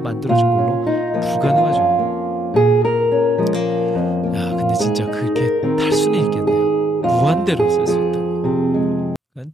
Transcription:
0.00 0.26 G#2 medium
0.00 0.30 D#3 soft
0.00 0.27 C4 soft
0.00 0.26 F#4 soft
0.29 1.71 A#2 medium
0.29 1.42 F4 medium
0.58 0.86 C#4 soft
0.87 1.71 D#4 medium
1.14 2.52 F3 medium
1.14 1.98 A#3 soft
1.43 1.49 F4 medium
1.50 1.57 F#4 medium
1.58 2.56 F4 medium
1.70 2.55 F2 medium
1.70 2.52 C#4 soft
1.99 2.52 A#3 soft
2.54 3.94 A#2 medium
2.54 2.84 G#4 loud
2.85 4.51 A#4 medium
3.12 4.76 C#4 soft
3.38 4.75 F3 medium
3.38 3.54 G#3 soft
3.54 4.22 A#3 soft
3.95 4.79 F2 medium
4.23 4.76 A#3 soft
4.52 4.79 F4 soft
4.79 6.17 G#2 medium
4.79 5.35 G#4 medium
5.07 7.00 D#4 soft
5.36 5.91 A#4 medium
5.63 7.03 D#3 medium
5.63 7.00 C4 soft
5.92 6.46 G#4 medium
6.18 6.99 G#2 medium
6.47 7.03 G#4 medium
7.03 9.16 F2 medium
7.03 7.59 F4 medium
7.33 8.44 C4 soft
7.59 7.87 G#4 medium
7.87 9.16 F3 medium
7.87 9.16 G#4 medium
8.44 9.16 C3 medium
8.44 9.16 C4 soft
8.74 9.16 G#3 soft

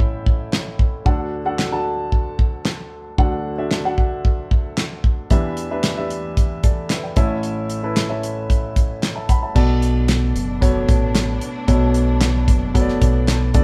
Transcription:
0.00 0.76 A1 medium
0.00 0.76 A2 medium
0.00 1.08 C#4 medium
0.00 1.08 E4 medium
0.00 1.06 A4 medium
0.00 1.07 E5 medium
0.00 0.48 G5 medium
0.00 kick medium
0.26 kick medium
0.53 snare loud
0.53 clap medium
0.79 kick medium
1.05 3.14 D2 medium
1.05 3.14 D3 medium
1.05 1.39 D4 medium
1.05 1.39 F#4 medium
1.05 1.39 A4 medium
1.05 1.39 F#5 medium
1.05 kick medium
1.45 1.68 D4 medium
1.45 1.68 F#4 medium
1.45 1.68 A4 medium
1.45 1.68 F#5 medium
1.59 snare loud
1.59 clap medium
1.72 2.60 D4 medium
1.72 2.60 F#4 medium
1.72 2.60 A4 medium
1.72 2.60 A5 medium
2.12 kick medium
2.39 kick medium
2.65 snare medium
2.65 clap medium
3.18 5.27 D2 medium
3.18 5.27 D3 medium
3.18 3.51 D4 medium
3.18 3.51 F#4 medium
3.18 3.51 A4 medium
3.18 3.52 F#5 medium
3.18 kick medium
3.58 3.80 D4 medium
3.58 3.80 F#4 medium
3.58 3.80 A4 medium
3.58 3.80 E5 medium
3.71 snare medium
3.71 clap medium
3.85 4.73 D4 medium
3.85 4.73 F#4 medium
3.85 4.73 A4 medium
3.85 4.73 F#5 medium
3.98 kick medium
4.25 kick medium
4.51 kick medium
4.78 snare medium
4.78 clap medium
5.04 kick medium
5.30 7.13 E2 medium
5.30 7.13 E3 medium
5.30 5.64 D4 medium
5.30 5.64 G4 medium
5.30 5.64 B4 medium
5.30 5.64 E5 medium
5.30 kick medium
5.30 closed hi-hat medium
5.57 closed hi-hat medium
5.71 5.93 D4 medium
5.71 5.93 G4 medium
5.71 5.93 B4 medium
5.71 5.93 E5 medium
5.83 snare loud
5.83 clap medium
5.83 closed hi-hat medium
5.97 6.85 D4 medium
5.97 6.85 G4 medium
5.97 6.64 B4 medium
5.97 6.64 E5 medium
6.10 closed hi-hat medium
6.37 kick medium
6.37 closed hi-hat medium
6.63 6.89 A4 soft
6.63 6.89 D5 soft
6.63 kick medium
6.63 closed hi-hat medium
6.90 7.03 B4 soft
6.90 7.03 E5 medium
6.90 snare loud
6.90 clap medium
6.90 closed hi-hat medium
7.03 7.29 D5 soft
7.03 7.29 G5 medium
7.16 9.25 A1 medium
7.16 9.25 A2 medium
7.16 7.71 C#4 medium
7.16 7.72 E4 medium
7.16 7.72 A4 medium
7.16 7.72 E5 medium
7.16 kick medium
7.16 closed hi-hat medium
7.43 closed hi-hat medium
7.70 closed hi-hat medium
7.83 8.05 C#4 medium
7.83 8.05 E4 medium
7.83 8.05 A4 medium
7.83 8.05 B4 medium
7.96 snare loud
7.96 clap medium
7.96 closed hi-hat medium
8.09 8.97 C#4 medium
8.09 8.98 E4 medium
8.09 8.98 A4 medium
8.09 8.98 E5 medium
8.23 closed hi-hat medium
8.50 kick medium
8.50 closed hi-hat medium
8.76 kick medium
8.76 closed hi-hat medium
9.03 snare loud
9.03 clap medium
9.03 closed hi-hat medium
9.16 9.29 E5 soft
9.16 9.28 A5 medium
9.29 9.42 F#5 soft
9.29 9.42 B5 medium
9.29 kick medium
9.29 closed hi-hat medium
9.42 9.68 E5 soft
9.42 9.68 A5 medium
9.54 10.31 B1 medium
9.54 13.50 B2 medium
9.54 10.31 B2 medium
9.54 13.50 A3 medium
9.54 10.43 B3 medium
9.54 13.50 D4 medium
9.54 10.43 F#4 medium
9.54 10.44 A4 medium
9.54 10.44 D5 medium
9.54 kick medium
9.54 crash medium
9.82 closed hi-hat medium
10.08 snare loud
10.08 clap medium
10.08 closed hi-hat medium
10.35 10.85 F#1 medium
10.35 closed hi-hat medium
10.61 11.50 B3 medium
10.61 11.50 F#4 medium
10.61 11.50 A4 medium
10.61 11.50 C#5 medium
10.61 kick medium
10.61 closed hi-hat medium
10.88 11.38 A1 medium
10.88 kick medium
10.88 closed hi-hat medium
11.15 snare loud
11.15 clap medium
11.15 closed hi-hat medium
11.41 closed hi-hat medium
11.68 12.49 B1 loud
11.68 12.44 B2 medium
11.68 12.56 B3 medium
11.68 12.56 F#4 medium
11.68 12.56 A4 medium
11.68 12.56 C#5 medium
11.68 kick medium
11.68 closed hi-hat medium
11.94 closed hi-hat medium
12.21 snare loud
12.21 clap medium
12.21 closed hi-hat medium
12.48 12.97 F#1 medium
12.48 kick medium
12.48 closed hi-hat medium
12.74 13.52 B3 medium
12.74 13.53 F#4 medium
12.74 13.53 A4 medium
12.74 12.81 C#5 medium
12.74 kick medium
12.74 closed hi-hat medium
12.81 13.53 D5 medium
12.88 snare soft
13.02 13.51 B1 medium
13.02 kick medium
13.02 closed hi-hat medium
13.28 snare loud
13.28 clap medium
13.28 closed hi-hat medium
13.54 13.64 D2 medium
13.54 13.64 D3 medium
13.54 13.64 B3 medium
13.54 13.64 F#4 medium
13.54 13.64 A4 medium
13.54 13.64 D5 medium
13.54 kick medium
13.54 closed hi-hat medium

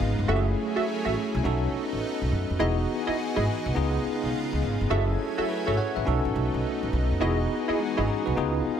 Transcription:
0.00 0.16 G#1 medium
0.00 0.28 C#3 medium
0.00 0.26 G#3 medium
0.00 0.28 G#3 medium
0.00 0.26 B3 medium
0.00 0.28 B3 medium
0.00 0.27 D#4 medium
0.00 0.27 F4 medium
0.00 0.28 F4 medium
0.19 0.27 G1 medium
0.28 0.53 F#1 loud
0.28 1.43 F#3 medium
0.28 1.41 A3 medium
0.28 1.43 A3 medium
0.28 1.42 C#4 medium
0.28 1.43 C#4 medium
0.28 1.43 E4 medium
0.28 1.42 E4 medium
0.28 0.46 F#4 medium
0.28 0.38 G4 medium
0.28 1.43 G#4 medium
0.28 0.46 A4 medium
0.28 0.46 E5 loud
0.36 1.46 G#4 medium
0.76 0.86 F#4 medium
0.76 0.86 A4 medium
0.76 0.86 E5 medium
0.76 muted upright bass stroke soft
1.05 1.14 A1 loud
1.05 1.15 F#4 medium
1.05 1.15 A4 medium
1.05 1.15 E5 medium
1.35 1.43 B1 loud
1.43 1.69 B1 loud
1.43 2.59 A3 medium
1.43 2.59 B3 medium
1.43 2.57 C#4 medium
1.43 2.57 D#4 medium
1.43 2.59 D#4 medium
1.43 2.58 F#4 medium
1.43 2.58 A4 medium
1.74 muted upright bass stroke medium
1.93 2.01 A1 medium
2.21 2.30 B1 medium
2.32 2.47 F#2 loud
2.50 2.58 F2 medium
2.59 2.84 E1 loud
2.59 3.74 E3 medium
2.59 3.72 B3 medium
2.59 4.88 B3 medium
2.59 4.88 D#4 medium
2.59 3.73 D#4 medium
2.59 2.77 E4 medium
2.59 3.74 F#4 medium
2.59 3.73 F#4 medium
2.59 2.77 G#4 medium
2.59 3.74 G#4 medium
2.59 2.77 D#5 loud
3.07 3.17 E4 medium
3.07 3.17 G#4 medium
3.07 3.17 D#5 medium
3.07 muted upright bass stroke soft
3.36 3.45 G#1 loud
3.36 3.46 E4 medium
3.36 3.46 G#4 medium
3.36 3.46 D#5 medium
3.66 3.74 B1 loud
3.74 4.00 C#2 loud
3.74 4.89 C#3 medium
3.74 4.89 G#3 medium
3.74 4.88 B3 medium
3.74 4.88 D#4 medium
3.74 4.89 F4 medium
3.74 4.89 G#4 medium
4.05 muted upright bass stroke soft
4.23 4.32 B1 medium
4.52 4.61 C#2 medium
4.63 4.78 G#1 medium
4.81 4.89 G1 medium
4.90 5.15 F#1 loud
4.90 6.05 F#3 medium
4.90 6.04 A3 medium
4.90 6.03 C#4 medium
4.90 6.05 C#4 medium
4.90 6.05 E4 medium
4.90 6.04 E4 medium
4.90 5.08 F#4 medium
4.90 5.47 G#4 medium
4.90 5.08 A4 medium
4.90 5.48 A4 medium
4.90 5.08 E5 loud
4.90 6.05 G#5 medium
5.38 5.47 F#4 medium
5.38 5.48 A4 medium
5.38 5.48 E5 medium
5.38 muted upright bass stroke soft
5.49 5.66 F#4 medium
5.49 5.66 B4 medium
5.67 5.76 G#1 loud
5.67 5.76 F#4 medium
5.67 5.77 G#4 medium
5.67 5.76 A4 medium
5.67 5.77 C#5 medium
5.67 5.77 E5 medium
5.77 5.95 C#5 medium
5.77 5.95 F#5 medium
5.96 6.05 A1 medium
5.96 6.23 B4 medium
5.96 6.23 E5 medium
6.05 6.22 B1 loud
6.05 7.20 A3 medium
6.05 8.80 B3 medium
6.05 7.19 C#4 medium
6.05 8.34 D#4 medium
6.05 7.19 D#4 medium
6.05 7.19 F#4 medium
6.05 7.20 A4 medium
6.25 6.33 A1 loud
6.36 6.51 B1 loud
6.54 6.62 B1 medium
6.83 6.91 A1 medium
6.93 7.08 B1 loud
7.11 7.20 F2 medium
7.20 7.46 E1 loud
7.20 8.35 E3 medium
7.20 7.77 B3 medium
7.20 7.77 D#4 medium
7.20 7.38 E4 medium
7.20 8.35 F#4 medium
7.20 7.78 F#4 medium
7.20 8.35 G#4 medium
7.20 7.39 G#4 medium
7.20 7.78 G#4 medium
7.20 7.39 D#5 loud
7.68 7.78 E4 medium
7.68 7.78 G#4 medium
7.68 7.78 D#5 medium
7.68 muted upright bass stroke soft
7.79 7.97 G#3 medium
7.79 7.96 D#4 medium
7.97 8.07 G#1 medium
7.97 8.07 C#4 medium
7.97 8.07 E4 medium
7.97 8.07 F#4 medium
7.97 8.07 G#4 medium
7.97 8.07 D#5 medium
8.07 8.25 D#4 medium
8.07 8.25 G#4 medium
8.26 8.35 B1 medium
8.26 8.54 F#4 medium
8.26 8.53 B4 medium
8.35 8.61 C#2 loud
8.35 8.80 C#3 medium
8.35 8.80 G#3 medium
8.35 8.80 B3 medium
8.35 8.80 D#4 medium
8.35 8.80 F4 medium
8.35 8.80 G#4 medium
8.66 muted upright bass stroke soft

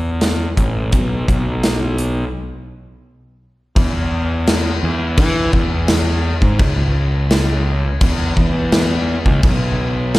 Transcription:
0.00 0.46 E2 medium
0.21 snare loud
0.21 closed hi-hat medium
0.57 0.89 A1 medium
0.57 kick medium
0.57 closed hi-hat medium
0.92 1.24 B1 medium
0.92 kick loud
0.92 closed hi-hat medium
1.28 2.23 B1 medium
1.28 kick medium
1.28 closed hi-hat medium
1.64 snare loud
1.64 closed hi-hat medium
1.98 closed hi-hat medium
3.76 4.71 E2 medium
3.76 kick loud
3.76 crash medium
4.47 snare loud
4.47 crash medium
4.83 5.19 E2 medium
5.17 5.49 E3 loud
5.17 kick loud
5.17 crash medium
5.53 6.32 E2 medium
5.53 kick medium
5.88 snare loud
5.88 crash medium
6.42 6.58 G#2 medium
6.42 kick medium
6.59 7.86 C#2 loud
6.59 kick loud
6.59 crash medium
7.31 snare loud
7.31 crash medium
8.01 8.33 E2 medium
8.01 kick loud
8.01 crash medium
8.37 9.16 E2 medium
8.37 kick medium
8.72 snare loud
8.72 crash medium
9.26 9.41 C#2 medium
9.26 kick medium
9.43 10.19 B1 loud
9.43 kick loud
9.43 crash medium
10.14 snare loud
10.14 crash medium

